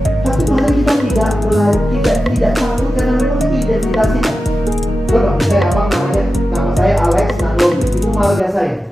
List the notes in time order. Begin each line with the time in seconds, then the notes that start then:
0.05 G#1 G#2 G#3 B3 D#4 B4 D#5, closed hi-hat
0.26 D#3 B4, closed hi-hat
0.33 closed hi-hat
0.40 closed hi-hat
0.47 G#3 G#4, closed hi-hat
0.58 cross-stick
0.68 G#1 B3, cross-stick, closed hi-hat
0.89 D#4 B4, snare, clap, closed hi-hat
1.00 cross-stick
1.10 G#1 B3 B4, closed hi-hat
1.16 closed hi-hat
1.21 closed hi-hat
1.26 closed hi-hat
1.31 G#3 G#4, closed hi-hat
1.42 closed hi-hat
1.52 G#2 D#3, open hi-hat
1.73 D#1 D#3 F#3 A#3 A#4, closed hi-hat
1.94 F1 F#3 C#5
2.05 D#1, snare
2.15 A#3 D#5, closed hi-hat
2.26 A#2, cross-stick
2.36 D#1 D#4, closed hi-hat
2.57 A#4 D#5, snare, clap, closed hi-hat
2.78 D#1 D#4 B4, closed hi-hat
2.99 D#1 A#3 A#4, closed hi-hat
3.19 F#3 C#5, closed hi-hat
3.41 D#3 D#5, closed hi-hat
3.62 F#3 A#4, closed hi-hat
3.82 A#3 F#4, closed hi-hat
3.94 cross-stick
4.04 D#1 D#4, closed hi-hat
4.24 A#4 D#5, snare, clap, closed hi-hat
4.45 D#1 D#4 A#4, closed hi-hat
4.67 A#3 G#4, closed hi-hat
4.72 closed hi-hat
4.78 closed hi-hat
4.83 closed hi-hat
4.88 F#3 A#4
5.08 F#1 F#2 F#3 C#4 F#4, closed hi-hat
5.30 C#3 A#4
5.41 F#2, snare
5.51 F#3 C#5, closed hi-hat
5.62 cross-stick
5.72 F#1 A#3, closed hi-hat
5.92 C#3 C#4 A#4, snare, clap, closed hi-hat
6.14 F#1 A#3 B4, closed hi-hat
6.35 F#1 F#3 A#4, closed hi-hat
6.55 C#3 C#5, closed hi-hat
6.77 G#1 G#2 G#3 B3 D#4 B4 D#5, closed hi-hat
6.98 D#3 B4, closed hi-hat
7.05 closed hi-hat
7.11 closed hi-hat
7.18 G#3 G#4, closed hi-hat
7.30 cross-stick
7.39 G#1 B3, cross-stick, closed hi-hat
7.60 D#4 B4, snare, clap, closed hi-hat
7.72 cross-stick
7.81 G#1 B3 B4, closed hi-hat
7.87 closed hi-hat
7.92 closed hi-hat
7.97 closed hi-hat
8.02 G#3 G#4, closed hi-hat
8.13 closed hi-hat
8.23 G#2 D#3, open hi-hat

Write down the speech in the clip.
Tapi mari kita tidak bela- tidak tidak takut karena memang itu identitas kita. Coba misalnya abang namanya nama saya Alex Nanglogi, itu marga saya.